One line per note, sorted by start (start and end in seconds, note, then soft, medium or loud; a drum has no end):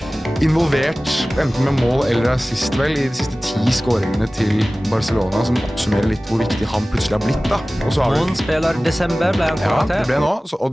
0.00 0.10 F#3 medium
0.00 0.11 A3 medium
0.00 0.09 A3 medium
0.00 0.12 C4 medium
0.00 0.10 D4 medium
0.00 0.13 F#4 medium
0.00 0.10 F#4 medium
0.00 0.10 C5 medium
0.00 closed hi-hat medium
0.11 0.22 D1 medium
0.11 0.25 F#3 medium
0.11 0.25 A3 medium
0.11 0.25 C4 medium
0.11 0.23 F#4 medium
0.11 open hi-hat loud
0.24 0.34 A1 medium
0.24 0.38 A3 medium
0.24 0.50 A3 soft
0.24 0.48 C4 medium
0.24 0.38 D4 medium
0.24 0.46 F#4 medium
0.24 0.38 F#4 medium
0.24 0.38 C5 medium
0.24 finger snap medium
0.36 kick loud
0.36 closed hi-hat medium
0.48 0.59 A3 medium
0.48 0.60 C4 medium
0.48 0.59 F#4 medium
0.48 open hi-hat medium
0.58 0.69 D2 loud
0.58 0.81 F#3 medium
0.58 0.82 A3 medium
0.58 0.83 C4 medium
0.58 0.83 F#4 medium
0.58 open hi-hat loud
0.72 0.81 D1 medium
0.72 0.80 A3 medium
0.72 0.80 D4 medium
0.72 0.80 F#4 medium
0.72 0.81 C5 medium
0.72 finger snap medium
0.82 1.04 F#3 medium
0.82 1.06 A3 medium
0.82 1.07 C4 medium
0.82 1.07 F#4 medium
0.82 closed hi-hat medium
0.96 1.14 D2 medium
0.96 closed hi-hat medium
1.06 1.28 F#3 medium
1.06 1.28 A3 medium
1.06 1.30 A3 medium
1.06 1.31 C4 medium
1.06 1.28 D4 medium
1.06 1.28 F#4 medium
1.06 1.31 F#4 medium
1.06 1.28 C5 loud
1.06 snare medium
1.06 open hi-hat loud
1.19 1.28 C2 medium
1.19 snare medium
1.19 closed hi-hat soft
1.30 1.40 G2 loud
1.30 1.52 F#3 medium
1.30 1.45 G3 medium
1.30 1.53 B3 medium
1.30 1.45 D4 medium
1.30 1.54 D4 medium
1.30 1.45 F#4 medium
1.30 1.55 F#4 medium
1.30 1.45 B4 loud
1.30 finger snap medium
1.30 kick loud
1.30 closed hi-hat medium
1.30 crash medium
1.43 closed hi-hat medium
1.53 1.76 F#3 medium
1.53 1.63 G3 medium
1.53 1.77 B3 medium
1.53 1.64 D4 medium
1.53 1.77 D4 medium
1.53 1.64 F#4 medium
1.53 1.78 F#4 medium
1.53 1.64 B4 loud
1.53 open hi-hat loud
1.67 1.75 G2 medium
1.77 1.99 F#3 medium
1.77 1.87 G3 medium
1.77 2.00 B3 medium
1.77 1.88 D4 medium
1.77 2.01 D4 medium
1.77 1.88 F#4 medium
1.77 2.02 F#4 medium
1.77 1.88 B4 medium
1.77 kick loud
1.77 snare loud
1.77 closed hi-hat medium
1.91 2.04 G3 medium
1.91 2.04 D4 medium
1.91 2.04 F#4 medium
1.91 2.04 B4 medium
1.91 closed hi-hat medium
2.00 2.11 G1 medium
2.00 2.14 F#3 medium
2.00 2.14 B3 medium
2.00 2.14 D4 medium
2.00 2.12 F#4 medium
2.00 open hi-hat loud
2.13 2.22 D2 medium
2.13 2.22 G3 medium
2.13 2.39 B3 medium
2.13 2.22 D4 medium
2.13 2.38 D4 medium
2.13 2.36 F#4 medium
2.13 2.22 F#4 medium
2.13 2.22 B4 loud
2.13 finger snap medium
2.25 2.35 G2 medium
2.25 kick loud
2.25 closed hi-hat medium
2.37 2.48 B3 medium
2.37 2.49 D4 medium
2.37 2.48 F#4 medium
2.37 closed hi-hat medium
2.48 2.70 F#3 medium
2.48 2.71 B3 medium
2.48 2.72 D4 medium
2.48 2.72 F#4 medium
2.48 open hi-hat loud
2.61 2.70 D2 medium
2.61 2.69 G3 medium
2.61 2.69 D4 medium
2.61 2.69 F#4 medium
2.61 2.70 B4 medium
2.72 2.97 D2 medium
2.72 2.94 F#3 medium
2.72 2.95 B3 medium
2.72 2.96 D4 medium
2.72 2.97 F#4 loud
2.72 kick loud
2.72 snare loud
2.72 closed hi-hat medium
2.85 closed hi-hat medium
2.95 3.06 B2 loud
2.95 3.17 F#3 medium
2.95 3.18 B3 medium
2.95 3.19 D4 medium
2.95 3.20 F#4 medium
2.95 open hi-hat loud
3.19 3.29 G2 loud
3.19 3.41 F#3 medium
3.19 3.29 G3 medium
3.19 3.42 B3 medium
3.19 3.29 D4 medium
3.19 3.43 D4 medium
3.19 3.29 F#4 medium
3.19 3.44 F#4 loud
3.19 3.29 A4 loud
3.19 finger snap medium
3.19 kick loud
3.19 closed hi-hat medium
3.32 closed hi-hat medium
3.42 3.65 F#3 medium
3.42 3.58 G3 medium
3.42 3.66 B3 medium
3.42 3.58 D4 medium
3.42 3.67 D4 medium
3.42 3.58 F#4 medium
3.42 3.67 F#4 medium
3.42 3.58 B4 medium
3.42 open hi-hat loud
3.56 3.64 G2 medium
3.66 3.89 F#3 medium
3.66 3.77 G3 medium
3.66 3.90 B3 medium
3.66 3.77 D4 medium
3.66 3.91 D4 medium
3.66 3.78 F#4 medium
3.66 3.91 F#4 loud
3.66 3.78 B4 loud
3.66 kick loud
3.66 snare loud
3.66 closed hi-hat medium
3.79 3.87 G3 medium
3.79 3.87 D4 medium
3.79 3.87 F#4 medium
3.79 3.88 B4 medium
3.79 closed hi-hat medium
3.90 4.00 G1 medium
3.90 4.03 F#3 medium
3.90 4.03 B3 medium
3.90 4.03 D4 medium
3.90 4.01 F#4 medium
3.90 open hi-hat loud
4.03 4.11 D2 medium
4.03 4.16 G3 medium
4.03 4.28 B3 soft
4.03 4.16 D4 medium
4.03 4.26 D4 medium
4.03 4.25 F#4 medium
4.03 4.16 F#4 medium
4.03 4.16 B4 medium
4.03 finger snap medium
4.14 kick loud
4.14 closed hi-hat medium
4.26 4.37 B3 medium
4.26 4.38 D4 medium
4.26 4.37 F#4 medium
4.26 closed hi-hat soft
4.37 4.47 G2 loud
4.37 4.59 F#3 medium
4.37 4.60 B3 medium
4.37 4.61 D4 medium
4.37 4.61 F#4 medium
4.37 open hi-hat loud
4.50 4.58 G1 medium
4.50 finger snap medium
4.60 4.83 F#3 medium
4.60 4.84 B3 medium
4.60 4.85 D4 medium
4.60 4.85 F#4 medium
4.60 kick loud
4.60 snare loud
4.60 closed hi-hat medium
4.74 4.92 G2 medium
4.74 closed hi-hat medium
4.84 5.08 F#3 medium
4.84 5.07 B3 medium
4.84 5.08 D4 medium
4.84 5.10 F#4 medium
4.84 open hi-hat loud
4.97 5.06 D2 medium
4.97 shaker soft
5.08 5.18 E2 loud
5.08 5.23 G3 medium
5.08 5.30 B3 medium
5.08 5.23 D4 medium
5.08 5.32 D4 medium
5.08 5.23 E4 medium
5.08 5.33 G4 medium
5.08 5.23 B4 loud
5.08 finger snap medium
5.08 kick loud
5.08 closed hi-hat medium
5.21 closed hi-hat soft
5.31 5.42 G3 medium
5.31 5.54 B3 medium
5.31 5.42 D4 medium
5.31 5.55 D4 medium
5.31 5.42 E4 medium
5.31 5.56 G4 medium
5.31 5.42 B4 loud
5.31 open hi-hat loud
5.44 5.53 E2 medium
5.44 shaker soft
5.55 5.65 G3 medium
5.55 5.77 B3 medium
5.55 5.65 D4 medium
5.55 5.79 D4 loud
5.55 5.66 E4 medium
5.55 5.80 G4 medium
5.55 5.66 B4 loud
5.55 kick loud
5.55 snare loud
5.55 closed hi-hat medium
5.68 5.81 G3 medium
5.68 5.81 D4 medium
5.68 5.82 E4 medium
5.68 5.82 B4 medium
5.68 closed hi-hat soft
5.78 5.89 E1 loud
5.78 5.92 B3 medium
5.78 5.93 D4 medium
5.78 5.90 G4 medium
5.78 open hi-hat loud
5.91 6.00 B1 medium
5.91 6.00 G3 medium
5.91 6.00 D4 medium
5.91 6.16 D4 medium
5.91 6.00 E4 medium
5.91 6.13 G4 medium
5.91 6.00 B4 loud
5.91 finger snap medium
6.03 6.13 E2 medium
6.03 kick loud
6.03 closed hi-hat medium
6.15 6.26 D4 medium
6.15 6.26 G4 medium
6.15 closed hi-hat medium
6.25 6.48 B3 medium
6.25 6.49 D4 medium
6.25 6.50 G4 medium
6.25 open hi-hat loud
6.39 6.48 B1 medium
6.39 6.47 G3 medium
6.39 6.47 D4 medium
6.39 6.47 E4 medium
6.39 6.48 B4 medium
6.39 shaker soft
6.49 6.75 D2 medium
6.49 6.71 B3 medium
6.49 6.73 D4 loud
6.49 6.74 G4 medium
6.49 kick loud
6.49 snare loud
6.49 closed hi-hat medium
6.63 closed hi-hat soft
6.73 6.84 G2 loud
6.73 6.97 B3 medium
6.73 6.97 D4 medium
6.73 6.98 G4 medium
6.73 open hi-hat loud
6.96 7.07 D2 loud
6.96 7.18 F#3 medium
6.96 7.07 A3 medium
6.96 7.20 A3 medium
6.96 7.21 C4 medium
6.96 7.07 D4 medium
6.96 7.07 F#4 medium
6.96 7.22 F#4 loud
6.96 7.07 B4 loud
6.96 finger snap medium
6.96 kick loud
6.96 closed hi-hat medium
7.10 closed hi-hat soft
7.10 shaker soft
7.20 7.42 F#3 medium
7.20 7.35 A3 medium
7.20 7.43 A3 medium
7.20 7.44 C4 medium
7.20 7.35 D4 medium
7.20 7.36 F#4 medium
7.20 7.45 F#4 medium
7.20 7.36 C5 medium
7.20 open hi-hat loud
7.34 7.42 D2 loud
7.34 closed hi-hat soft
7.34 shaker soft
7.44 7.66 F#3 medium
7.44 7.55 A3 loud
7.44 7.67 A3 medium
7.44 7.68 C4 medium
7.44 7.56 D4 medium
7.44 7.56 F#4 medium
7.44 7.69 F#4 medium
7.44 7.56 C5 loud
7.44 kick loud
7.44 snare loud
7.44 closed hi-hat medium
7.57 7.65 A3 medium
7.57 7.65 D4 medium
7.57 7.65 F#4 medium
7.57 7.66 C5 medium
7.57 closed hi-hat soft
7.67 7.78 D1 medium
7.67 7.80 F#3 medium
7.67 7.81 A3 medium
7.67 7.80 C4 medium
7.67 7.79 F#4 medium
7.67 open hi-hat loud
7.80 7.89 A1 medium
7.80 7.94 A3 medium
7.80 8.05 A3 medium
7.80 8.04 C4 medium
7.80 7.94 D4 medium
7.80 8.02 F#4 medium
7.80 7.94 F#4 medium
7.80 7.94 C5 medium
7.80 finger snap medium
7.80 closed hi-hat soft
7.92 kick loud
7.92 closed hi-hat medium
8.03 8.14 A3 soft
8.03 8.15 C4 medium
8.03 8.15 F#4 medium
8.03 closed hi-hat soft
8.14 8.25 D2 loud
8.14 8.37 F#3 medium
8.14 8.38 A3 medium
8.14 8.39 C4 medium
8.14 8.39 F#4 medium
8.14 open hi-hat loud
8.28 8.36 D1 medium
8.28 finger snap medium
8.38 8.58 D2 medium
8.38 8.60 F#3 medium
8.38 8.62 A3 medium
8.38 8.62 C4 loud
8.38 8.63 F#4 loud
8.38 kick loud
8.38 snare loud
8.38 closed hi-hat medium
8.52 closed hi-hat medium
8.61 8.72 D2 loud
8.61 8.86 F#3 medium
8.61 8.85 A3 medium
8.61 8.86 C4 medium
8.61 8.86 F#4 medium
8.61 open hi-hat loud
8.75 8.83 B2 loud
8.75 shaker soft
8.85 8.96 G2 loud
8.85 9.01 G3 medium
8.85 9.08 B3 medium
8.85 9.01 D4 medium
8.85 9.09 D4 medium
8.85 9.01 F#4 medium
8.85 9.11 F#4 medium
8.85 9.01 B4 loud
8.85 finger snap medium
8.85 kick loud
8.85 closed hi-hat medium
8.99 closed hi-hat soft
8.99 shaker soft
9.09 9.19 G3 medium
9.09 9.31 B3 medium
9.09 9.19 D4 medium
9.09 9.33 D4 medium
9.09 9.19 F#4 medium
9.09 9.34 F#4 medium
9.09 9.19 B4 loud
9.09 open hi-hat loud
9.09 shaker loud
9.23 9.31 G2 loud
9.23 shaker soft
9.33 9.43 G3 medium
9.33 9.55 B3 medium
9.33 9.43 D4 medium
9.33 9.57 D4 medium
9.33 9.43 F#4 medium
9.33 9.58 F#4 loud
9.33 9.43 B4 loud
9.33 kick loud
9.33 snare loud
9.33 closed hi-hat medium
9.46 9.59 G3 medium
9.46 9.59 D4 medium
9.46 9.59 F#4 medium
9.46 9.60 B4 medium
9.46 closed hi-hat soft
9.56 9.67 G1 loud
9.56 9.70 B3 medium
9.56 9.70 D4 medium
9.56 9.68 F#4 medium
9.56 open hi-hat loud
9.56 shaker medium
9.69 9.78 D2 medium
9.69 9.77 G3 loud
9.69 9.77 D4 medium
9.69 9.94 D4 soft
9.69 9.78 F#4 medium
9.69 9.78 B4 loud
9.69 finger snap medium
9.80 9.91 G2 medium
9.80 kick loud
9.80 closed hi-hat medium
9.92 10.04 D4 medium
9.92 10.04 F#4 medium
9.92 closed hi-hat soft
10.03 10.26 B3 medium
10.03 10.27 D4 medium
10.03 10.27 F#4 medium
10.03 open hi-hat loud
10.03 shaker medium
10.16 10.25 D2 medium
10.16 10.25 G3 medium
10.16 10.25 D4 medium
10.16 10.25 F#4 medium
10.16 10.25 B4 medium
10.16 shaker soft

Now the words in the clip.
involvert, enten med mål eller assist, vel, i de siste ti skåringene til Barcelona, som oppsummerer litt hvor viktig han plutselig har blitt. da. Og så har du- spiller desember ble han ja, kåret det ble nå, så, og